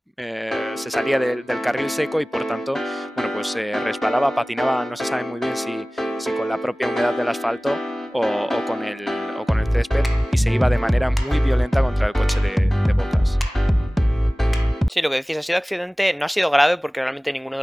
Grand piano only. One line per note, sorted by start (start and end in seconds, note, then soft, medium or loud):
0.51 0.79 A3 medium
0.51 0.79 C4 medium
0.51 0.79 E4 medium
0.51 0.79 G4 medium
0.93 1.30 A3 medium
0.93 1.30 C4 medium
0.93 1.30 E4 medium
0.93 1.30 G4 medium
1.49 1.68 A3 medium
1.49 1.68 C4 medium
1.49 1.68 E4 medium
1.49 1.68 A4 medium
1.77 2.14 A3 medium
1.77 2.14 C4 medium
1.77 2.14 E4 medium
1.77 2.14 A4 medium
2.33 2.61 A3 medium
2.33 2.61 C4 medium
2.33 2.61 E4 medium
2.33 2.61 A4 medium
2.75 3.03 B3 medium
2.75 3.03 D4 medium
2.75 3.03 F4 medium
2.75 3.03 G4 medium
3.18 3.54 B3 medium
3.18 3.55 D4 medium
3.18 3.55 F4 medium
3.18 3.55 G4 medium
3.74 3.92 B3 medium
3.74 3.92 D4 medium
3.74 3.92 F4 medium
3.74 3.92 G4 medium
4.02 4.39 B3 medium
4.02 4.39 D4 medium
4.02 4.39 F4 medium
4.02 4.39 A4 medium
4.57 4.85 B3 medium
4.57 4.85 D4 medium
4.57 4.85 F4 medium
4.57 4.86 A4 medium
5.00 5.27 A3 medium
5.00 5.28 C4 medium
5.00 5.28 E4 medium
5.00 5.28 G4 medium
5.42 5.79 A3 medium
5.42 5.79 C4 medium
5.42 5.79 E4 medium
5.42 5.79 G4 loud
5.98 6.16 A3 medium
5.98 6.16 C4 medium
5.98 6.16 E4 medium
5.98 6.16 G4 medium
6.26 6.63 A3 medium
6.26 6.63 C4 medium
6.26 6.63 E4 medium
6.26 6.63 A4 medium
6.82 6.96 A3 medium
6.82 6.96 C4 medium
6.82 6.95 E4 medium
6.82 6.95 G4 medium
6.96 7.52 B3 medium
6.96 7.52 D4 medium
6.96 7.52 E4 medium
6.96 7.53 G4 loud
7.66 8.03 B3 medium
7.66 8.03 D4 medium
7.66 8.03 E4 medium
7.66 8.03 G4 medium
8.22 8.41 B3 medium
8.22 8.41 D4 medium
8.22 8.41 E4 medium
8.22 8.41 G4 medium
8.50 8.87 B3 medium
8.50 8.87 D4 medium
8.50 8.87 E4 medium
8.50 8.87 G4 medium
9.07 9.34 B3 medium
9.07 9.34 D4 medium
9.07 9.34 E4 medium
9.07 9.34 G4 medium
9.48 9.76 A3 medium
9.48 9.76 C4 medium
9.48 9.76 E4 medium
9.48 9.76 G4 medium
9.90 10.27 A3 medium
9.90 10.27 C4 medium
9.90 10.28 E4 medium
9.90 10.27 G4 medium
10.47 10.65 A3 medium
10.47 10.65 C4 medium
10.47 10.65 E4 medium
10.47 10.65 A4 medium
10.75 11.11 A3 medium
10.75 11.12 C4 medium
10.75 11.12 E4 medium
10.75 11.12 A4 medium
11.31 11.58 A3 medium
11.31 11.58 C4 medium
11.31 11.58 E4 medium
11.31 11.59 G4 medium
11.73 12.00 B3 medium
11.73 12.00 D4 medium
11.73 12.00 F4 medium
11.73 12.01 G4 medium
12.15 12.52 B3 medium
12.15 12.52 D4 medium
12.15 12.52 F4 medium
12.15 12.52 A4 medium
12.71 12.89 B3 medium
12.71 12.89 D4 medium
12.71 12.89 F4 medium
12.71 12.89 G4 medium
12.99 13.36 B3 medium
12.99 13.36 D4 medium
12.99 13.36 F4 medium
12.99 13.36 G4 medium
13.55 13.83 B3 medium
13.55 13.83 D4 medium
13.55 13.83 F4 medium
13.55 13.83 G4 medium
13.97 14.25 A3 medium
13.97 14.25 C4 medium
13.97 14.25 E4 medium
13.97 14.25 G4 medium
14.39 14.76 A3 medium
14.39 14.76 C4 medium
14.39 14.76 E4 medium
14.39 14.76 G4 loud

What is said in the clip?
eh, se salía del carril seco y por tanto, bueno, pues se resbalaba, patinaba, no se sabe muy bien si, si con la propia humedad del asfalto o, con el, o con el césped y se iba de manera muy violenta contra el coche de botas. Sí, lo que decís, ha sido accidente, no ha sido grave porque realmente ninguno de